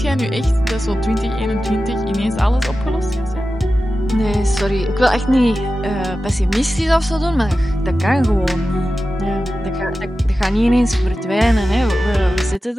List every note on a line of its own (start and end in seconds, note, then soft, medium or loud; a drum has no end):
0.00 3.57 C#3 medium
0.00 3.57 G3 medium
0.00 3.57 A3 medium
0.00 0.16 E4 loud
0.00 3.57 E4 medium
0.07 0.42 A2 loud
0.19 0.43 G4 medium
0.19 closed hi-hat medium
0.44 2.35 A1 loud
0.44 0.90 E4 medium
0.44 kick medium
0.44 closed hi-hat medium
0.68 clap loud
0.68 closed hi-hat medium
0.92 1.38 G4 medium
1.17 closed hi-hat medium
1.41 1.64 A4 medium
1.65 2.11 G4 loud
1.65 closed hi-hat medium
2.14 closed hi-hat medium
2.39 3.57 A1 loud
2.39 kick loud
2.39 closed hi-hat medium
2.63 clap loud
2.63 closed hi-hat medium
2.87 3.33 F#4 medium
3.12 closed hi-hat medium
3.36 3.59 E4 medium
3.61 4.31 G1 loud
3.61 7.47 D3 medium
3.61 7.47 G3 medium
3.61 10.88 B3 medium
3.61 4.07 F#4 loud
3.61 7.47 F#5 medium
3.61 kick loud
3.61 closed hi-hat medium
4.09 4.33 A4 medium
4.09 closed hi-hat medium
4.33 6.25 G1 loud
4.33 4.79 G4 medium
4.33 kick loud
4.33 closed hi-hat medium
4.58 clap loud
4.58 closed hi-hat medium
4.83 5.29 A4 medium
5.07 closed hi-hat medium
5.32 5.55 B4 medium
5.56 6.02 G4 loud
5.56 closed hi-hat medium
6.05 closed hi-hat medium
6.29 6.76 G1 loud
6.29 kick loud
6.29 closed hi-hat medium
6.54 clap loud
6.54 closed hi-hat medium
6.78 7.28 G1 loud
6.78 kick medium
7.02 closed hi-hat medium
7.26 7.50 B1 loud
7.51 7.89 F#1 loud
7.51 10.89 C#3 medium
7.51 10.89 F#3 medium
7.51 10.89 E4 medium
7.51 7.97 E4 loud
7.51 kick loud
7.51 closed hi-hat medium
7.88 8.22 F#2 loud
7.99 8.23 F#4 medium
7.99 closed hi-hat medium
8.24 10.15 F#1 loud
8.24 8.70 E4 loud
8.24 kick loud
8.24 closed hi-hat medium
8.49 clap loud
8.49 closed hi-hat medium
8.73 9.19 F#4 medium
8.98 closed hi-hat medium
9.21 9.44 G4 medium
9.46 9.92 F#4 loud
9.46 closed hi-hat medium
9.95 closed hi-hat medium
10.19 10.90 F#1 loud
10.19 kick loud
10.19 closed hi-hat medium
10.44 clap loud
10.44 closed hi-hat medium
10.68 11.14 F#4 medium
10.92 kick loud
10.92 snare medium
11.17 11.40 E4 medium
11.40 12.11 B1 loud
11.40 12.55 D3 medium
11.40 12.13 A3 medium
11.40 12.55 A3 medium
11.40 12.55 B3 medium
11.40 11.87 F#4 loud
11.40 12.55 F#4 medium
11.40 kick loud
11.40 closed hi-hat medium
11.40 crash loud
11.90 12.13 A4 medium
11.90 12.55 D5 medium
11.90 closed hi-hat medium
12.14 12.55 B1 loud
12.14 12.55 A3 medium
12.14 12.55 F#4 medium
12.14 kick loud
12.14 cross-stick loud
12.14 closed hi-hat medium
12.39 12.55 D4 medium
12.39 clap loud
12.39 closed hi-hat medium